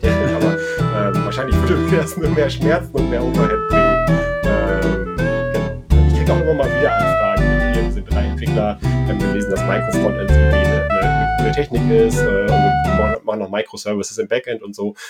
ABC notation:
X:1
M:4/4
L:1/16
Q:"Swing" 1/4=164
K:Em
V:1 name="Clarinet"
d4 B4 A6 G2- | G12 z4 | [K:Am] z4 A4 e4 d4 | ^c2 B4 A2 c6 z2 |
z4 c4 d2 f2 e4 | d6 z8 z2 | z4 B4 e4 d4 | c2 d4 e2 ^f6 z2 |
z4 B4 ^f4 e4 |]
V:2 name="Steel-string acoustic guitar"
[E,G,DEB]2 [DEB]2 [E,G,DEB] z3 [E,G,DEB]2 z2 [E,G,DEB] z3 | [E,G,DEB]2 [DEB]2 [E,G,DEB] z3 [E,G,DEB]2 z2 [E,G,DEB] z3 | [K:Am] [E,G,CEA]2 [CEA]2 [E,G,CEA] z3 [E,G,CEA]2 z2 [E,G,CEA] z3 | [E,G,^CEA]2 [CEA]2 [E,G,CEA] z3 [E,G,CEA]2 z2 [E,G,CEA] z3 |
[D,F,CDA]2 [CDA]2 [D,F,CDA] z3 [D,F,CDA]2 z2 [D,F,CDA] z3 | [D,F,B,DG]2 [B,DG]2 [D,F,B,DG] z3 [D,F,B,DG]2 z2 [D,F,B,DG] z3 | [C,G,B,EG]2 [B,EG]2 [C,G,B,EG] z3 [C,G,B,EG]2 z2 [C,G,B,EG] z3 | [D,A,C^FA]2 [CFA]2 [D,A,CFA] z3 [D,A,CFA]2 z2 [D,A,CFA] z3 |
[D,^F,B,DG]2 [B,DG]2 [D,F,B,DG] z3 [D,F,B,DG]2 z2 [D,F,B,DG] z3 |]
V:3 name="Upright bass" clef=bass
E,,8 B,,,8 | E,,8 B,,,8 | [K:Am] A,,,8 E,,,8 | A,,,8 E,,,8 |
D,,8 A,,,8 | G,,,8 D,,8 | C,,4 A,,,4 B,,,4 C,,4 | D,,8 A,,,8 |
G,,,8 D,,8 |]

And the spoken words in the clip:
Technik, aber ähm, wahrscheinlich würde mir das nur mehr Schmerzen und mehr Overhead bringen. Ähm, Genau. Ich kriege auch immer mal wieder Anfragen mit hier. Wir sind drei Entwickler. Wir haben gelesen, dass Microfrontends irgendwie eine, eine, eine coole Technik ist. Äh, und wir machen noch Microservices im Backend und so